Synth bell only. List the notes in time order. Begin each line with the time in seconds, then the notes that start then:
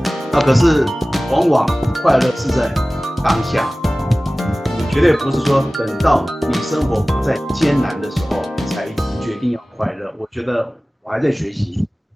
0.60 A5
0.87 A#5
1.68 D6
1.95 F6
2.76 D#6
3.04 D6
3.31 D6
3.57 C6
4.94 C6
5.14 D#6
5.21 D6
5.75 F6
6.28 D#6
6.55 D6
7.09 C6
8.98 D#6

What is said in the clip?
啊，可是往往快乐是在当下，你绝对不是说等到你生活不再艰难的时候才决定要快乐。我觉得。我还在学习，